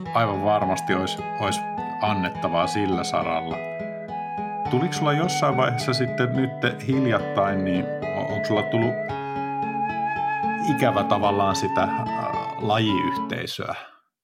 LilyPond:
<<
  \new Staff \with { instrumentName = "Flute" } { \time 4/4 \key e \major \tempo 4 = 54 gis''4 gis''8 a''8 gis''8 fis''8 e''8 gis''8 | fis''4 e''8. r16 d''4 e''4 | gis''2 a''4. b''8 | }
  \new Staff \with { instrumentName = "Nylon-string guitar" } { \time 4/4 \key e \major e16 gis16 b16 gis16 gis'16 gis16 b16 gis16 e16 b16 gis16 b16 gis'16 gis16 b16 gis16 | d16 gis16 b16 gis16 gis'16 gis16 b16 gis16 d16 b16 gis16 b16 gis'16 gis16 b16 gis16 | cis16 cis'16 a16 e'16 a'16 a16 cis'16 a16 cis16 cis'16 a16 e'16 a'16 a16 cis'16 a16 | }
>>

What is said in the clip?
aivan varmasti olisi, olisi annettavaa sillä saralla. Tuliko sulla jossain vaiheessa sitten nyt hiljattain, niin onko sulla tullut ikävä tavallaan sitä lajiyhteisöä?